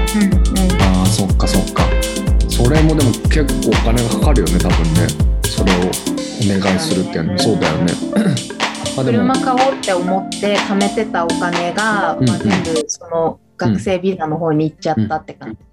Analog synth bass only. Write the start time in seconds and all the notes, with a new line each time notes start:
0.32 A1
1.05 A2
1.54 E1
1.92 A1
2.27 A1
3.00 A2
3.49 E1
3.87 A1
4.22 A1
4.95 A2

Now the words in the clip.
うんうん。ああ、そっかそっか。それもでも結構お金がかかるよね、多分ね。それをお願いするっていうのもそうだよね。まあでも、車買おうって思って貯めてたお金が、まあ、うんうん全部その学生ビザの方に行っちゃったって感